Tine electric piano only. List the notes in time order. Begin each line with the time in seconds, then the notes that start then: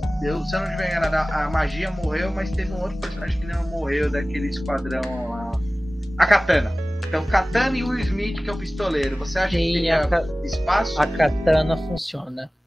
0.03 D#3 F#3 G#3 F#5
0.53 E5
2.03 F#3 G#3 D#4 B4
4.02 F#3 B3 C#4 E4
4.07 A4
7.52 E3 G#3 C#4 D#4
7.56 A#3 G#4
9.54 E4 G#4
9.79 F#4 A#4
10.29 A#4 C#5
10.54 F#4 A#4
10.79 E4 G#4
11.03 F#3 A#3 C#4 E4 G4 E5
11.54 F#5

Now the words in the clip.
eu, se eu não tiver enganado, a, a magia morreu, mas teve um outro personagem que não morreu daquele esquadrão lá. A Katana. Então, Katana e Will Smith, que é o pistoleiro. Você acha que Sim, teria a, ca- espaço? a katana funciona.